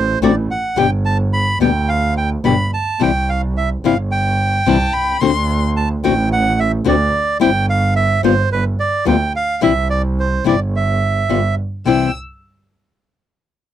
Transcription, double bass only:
0.00 0.17 A1 loud
0.21 0.44 A1 loud
0.76 1.55 G1 loud
1.59 2.40 D2 medium
2.43 2.68 G1 medium
3.00 3.79 C2 medium
3.83 4.62 G1 medium
4.66 4.89 C2 loud
4.95 5.21 C2 medium
5.21 5.99 D2 loud
6.04 6.82 A1 loud
6.86 7.08 D2 loud
7.41 8.19 G1 loud
8.23 8.46 G1 loud
8.50 8.74 G1 loud
9.07 9.30 D2 loud
9.62 10.41 C2 loud
10.46 11.26 G1 loud
11.30 11.53 G1 medium
11.85 12.09 C2 medium

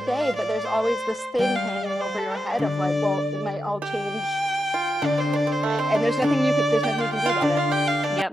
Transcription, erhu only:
0.07 0.22 D5 medium
0.21 0.36 F5 medium
0.36 0.67 D5 medium
0.65 0.80 C5 medium
0.81 1.22 C5 medium
1.40 1.57 G5 medium
1.55 1.87 F5 medium
1.86 2.03 D5 medium
2.01 2.20 C5 medium
2.19 2.33 A4 medium
2.31 2.48 C5 medium
2.47 2.61 D5 medium
2.62 3.49 D5 medium
3.86 5.07 G5 medium
5.06 5.22 D5 medium
5.20 5.37 C5 medium
5.36 5.53 D5 medium
5.52 5.61 C5 medium
5.61 5.67 C5 soft
5.66 5.81 A4 medium
5.79 5.97 C5 medium
5.96 6.10 D5 medium
6.09 6.23 C5 medium
6.24 6.85 D5 medium
6.84 7.02 G5 medium
7.00 7.13 F5 medium
7.14 7.31 G5 loud
7.30 7.45 F5 medium
7.43 7.60 D5 medium
7.59 7.74 F5 medium
7.73 7.89 G5 loud
7.88 8.05 F5 medium
8.04 8.20 D5 medium
8.19 8.22 G5 medium

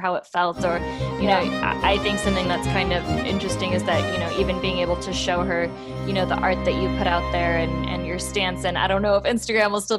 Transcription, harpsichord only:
0.54 1.76 C4 medium
0.54 1.77 D#4 medium
0.54 1.78 G4 medium
0.58 0.77 C2 medium
0.79 0.97 C2 medium
1.00 1.18 C2 medium
1.20 1.39 C2 medium
1.41 1.60 C2 medium
1.62 1.81 C2 medium
1.78 3.01 C4 medium
1.78 3.02 F4 medium
1.78 3.03 G#4 medium
1.83 2.01 C2 medium
2.04 2.22 C2 medium
2.25 2.43 C2 medium
2.46 2.64 C2 medium
2.66 2.84 C2 medium
2.87 3.05 C2 medium
3.03 3.44 C4 medium
3.03 3.45 D#4 medium
3.03 3.48 G4 medium
3.08 3.27 D#2 medium
3.28 3.47 D#2 medium
3.44 3.89 G#3 medium
3.44 3.90 C4 medium
3.44 3.91 D#4 medium
3.49 3.69 G#2 medium
3.49 3.92 G#4 medium
3.72 3.91 G#2 medium
3.89 4.35 B3 medium
3.89 4.36 F4 medium
3.89 4.37 G4 medium
3.94 4.14 G2 medium
4.17 4.37 G2 medium
4.35 5.83 C4 medium
4.35 5.84 D#4 medium
4.35 5.84 G4 medium
4.40 4.61 C3 medium
4.64 4.85 C3 medium
4.87 5.09 C3 medium
5.12 5.34 C3 medium
5.37 5.60 C3 medium
5.62 5.86 C3 medium
5.89 8.93 C3 medium
5.96 9.00 C4 medium
6.03 9.07 D#4 medium
6.10 9.14 G4 medium
6.17 9.21 D#5 medium

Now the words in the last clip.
how it felt or you yeah. know i think something that's kind of interesting is that you know even being able to show her you know the art that you put out there and and your stance. And i don't know if instagram will still